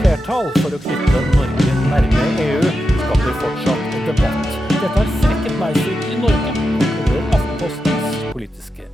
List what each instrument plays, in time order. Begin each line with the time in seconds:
0.05 kick, open hi-hat
0.10 tonewheel organ A4
0.31 open hi-hat
0.55 snare, open hi-hat
0.81 tonewheel organ F#3 A3 D4, open hi-hat
0.89 tonewheel organ B4
0.99 tonewheel organ C#5
1.07 picked electric bass F1, clean electric guitar F2, tonewheel organ B4, kick, open hi-hat
1.33 picked electric bass D1, clean electric guitar D2, kick, open hi-hat
1.37 tonewheel organ A4
1.58 picked electric bass C2, clean electric guitar C3, tonewheel organ F#4, snare, open hi-hat
1.84 picked electric bass D2, clean electric guitar D3, high tom
1.98 kick
2.10 clean electric guitar D2 A2 D3 A3 F#4, picked electric bass D2, tonewheel organ A3 F#4 F#5, sitar E4, kick, crash
2.36 picked electric bass D2, clean electric guitar D3 A3 F#4, ride
2.61 clean electric guitar D2 A2 D3 A3 F#4, snare, ride
2.65 sitar F#4
2.86 picked electric bass C#2, clean electric guitar D3 A3 F#4, kick, ride
2.99 sitar D4
3.15 sitar B3, kick, ride
3.40 picked electric bass D3, ride
3.64 clean electric guitar A2 D3 A3 F#4, picked electric bass D3, snare, ride
3.68 sitar A3
3.91 clean electric guitar D3 A3 F#4, ride
4.16 clean electric guitar D2 A2 D3 A3 F#4, picked electric bass D2, kick, ride
4.20 sitar C#4
4.43 picked electric bass D2, clean electric guitar D3 A3 F#4, ride
4.70 clean electric guitar D2 A2 D3 A3 F#4, sitar D4, snare, ride
4.95 picked electric bass C#2, clean electric guitar D3 A3 F#4, kick, ride
5.22 sitar E4, kick, ride
5.49 picked electric bass D3, ride
5.66 sitar D4
5.74 clean electric guitar A2 D3 A3 F#4, picked electric bass D3, sitar F#4, snare, ride
6.00 clean electric guitar D3 A3 F#4, ride
6.26 clean electric guitar D2 A2 D3 A3 F#4, picked electric bass D2, sitar D4, kick, ride
6.53 picked electric bass D2, clean electric guitar D3 A3 F#4, ride
6.80 clean electric guitar D2 A2 D3 A3 F#4, sitar E4, snare, ride
7.06 picked electric bass C#2, clean electric guitar D3 A3 F#4, kick, ride
7.31 sitar D4, kick, ride
7.59 picked electric bass D3, ride
7.85 clean electric guitar A2 D3 A3 F#4, picked electric bass D3, sitar D4, snare, ride
8.12 clean electric guitar D3 A3 F#4, snare, ride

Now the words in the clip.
flertall for å knytte Norge nærmere EU, skaper fortsatt debatt. Dette har svekket nei-siden i Norge, konkluderer Aftenpostens politiske